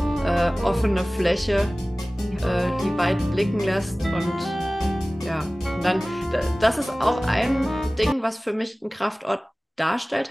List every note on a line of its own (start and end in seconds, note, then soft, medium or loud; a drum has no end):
0.00 0.15 F1 medium
0.00 0.75 F3 medium
0.00 0.36 A3 medium
0.00 0.19 D4 medium
0.00 0.36 D4 medium
0.00 0.37 G4 medium
0.16 0.76 F1 medium
0.16 0.40 C#4 medium
0.16 closed hi-hat soft
0.36 0.58 C4 medium
0.36 cross-stick medium
0.36 closed hi-hat soft
0.56 1.14 A3 medium
0.56 0.83 A#3 medium
0.56 1.14 D4 medium
0.56 1.14 G4 medium
0.56 kick soft
0.56 closed hi-hat soft
0.76 1.33 C2 medium
0.76 1.55 C3 medium
0.76 kick medium
0.76 closed hi-hat medium
0.81 1.60 A3 medium
0.97 cross-stick medium
0.97 closed hi-hat soft
1.16 1.54 A3 medium
1.16 1.54 D4 medium
1.16 1.54 G4 medium
1.16 closed hi-hat soft
1.37 1.56 F1 medium
1.37 kick soft
1.37 closed hi-hat soft
1.57 1.76 B1 medium
1.57 2.36 B2 medium
1.57 1.98 A3 medium
1.57 1.98 D4 medium
1.57 1.98 F4 medium
1.57 kick medium
1.57 cross-stick medium
1.57 closed hi-hat medium
1.77 2.38 B1 medium
1.77 closed hi-hat soft
1.98 cross-stick medium
1.98 closed hi-hat soft
2.18 2.75 G#3 medium
2.18 2.76 D4 medium
2.18 2.76 G4 medium
2.18 kick soft
2.18 closed hi-hat medium
2.38 2.95 A#1 medium
2.38 3.17 A#2 medium
2.38 kick medium
2.38 closed hi-hat medium
2.42 2.63 A#3 medium
2.59 2.83 C4 medium
2.59 closed hi-hat soft
2.79 3.16 G#3 medium
2.79 3.16 D4 medium
2.79 3.41 D4 medium
2.79 3.16 G4 medium
2.79 cross-stick medium
2.79 closed hi-hat soft
2.99 3.18 A#1 medium
2.99 kick soft
2.99 closed hi-hat soft
3.19 3.38 A1 medium
3.19 3.98 A2 medium
3.19 3.31 G3 medium
3.19 3.31 C4 medium
3.19 3.31 E4 medium
3.19 kick medium
3.19 closed hi-hat medium
3.39 4.00 A1 medium
3.39 3.96 G3 medium
3.39 3.97 C4 medium
3.39 3.97 E4 medium
3.39 closed hi-hat soft
3.59 cross-stick medium
3.59 closed hi-hat soft
3.79 kick soft
3.79 closed hi-hat soft
3.99 4.56 E2 medium
3.99 4.78 E3 medium
3.99 4.37 G3 medium
3.99 4.37 C4 medium
3.99 4.37 E4 medium
3.99 kick medium
3.99 closed hi-hat soft
4.04 4.25 E4 medium
4.20 4.46 F4 medium
4.20 cross-stick medium
4.20 closed hi-hat soft
4.39 4.66 G3 medium
4.39 4.66 C4 medium
4.39 4.66 E4 medium
4.39 closed hi-hat soft
4.45 5.03 G4 medium
4.60 4.79 C2 medium
4.60 kick soft
4.60 closed hi-hat soft
4.80 4.99 D#2 medium
4.80 5.59 D#3 medium
4.80 5.37 G3 medium
4.80 5.38 C#4 soft
4.80 5.38 F4 medium
4.80 kick medium
4.80 cross-stick medium
4.80 closed hi-hat medium
5.00 5.61 D#2 medium
5.00 closed hi-hat soft
5.20 cross-stick medium
5.20 closed hi-hat soft
5.40 5.78 G3 medium
5.40 5.78 C#4 medium
5.40 5.78 F4 medium
5.40 kick soft
5.40 closed hi-hat soft
5.60 6.17 A#1 loud
5.60 6.40 A#2 medium
5.60 kick medium
5.60 closed hi-hat medium
5.65 5.86 C#4 medium
5.81 6.40 G3 medium
5.81 6.41 C#4 soft
5.81 6.07 D#4 medium
5.81 6.41 F4 medium
5.81 closed hi-hat soft
6.00 cross-stick medium
6.00 closed hi-hat soft
6.05 6.64 F4 medium
6.21 6.40 D#2 loud
6.21 kick soft
6.21 closed hi-hat soft
6.41 6.60 D2 loud
6.41 7.20 D3 medium
6.41 6.81 F3 medium
6.41 6.82 C4 medium
6.41 6.82 E4 medium
6.41 kick medium
6.41 closed hi-hat medium
6.61 7.24 D2 medium
6.61 closed hi-hat soft
6.81 cross-stick medium
6.81 closed hi-hat soft
6.86 7.03 C4 medium
7.02 7.59 F#3 medium
7.02 7.60 A3 medium
7.02 7.41 B3 medium
7.02 7.60 D#4 medium
7.02 kick soft
7.02 closed hi-hat soft
7.22 7.79 B1 medium
7.22 8.01 B2 medium
7.22 kick medium
7.22 closed hi-hat soft
7.42 7.67 C#4 medium
7.42 cross-stick medium
7.42 closed hi-hat soft
7.62 7.89 F#3 medium
7.62 7.89 A3 medium
7.62 7.89 D#4 medium
7.62 7.84 D#4 loud
7.62 closed hi-hat soft
7.82 8.01 C#2 loud
7.82 kick soft
7.82 closed hi-hat soft
8.02 8.12 E2 medium
8.02 8.12 E3 medium
8.02 8.12 A#3 medium
8.02 8.12 D4 medium
8.02 8.12 G4 medium
8.02 kick medium
8.02 cross-stick medium
8.02 closed hi-hat medium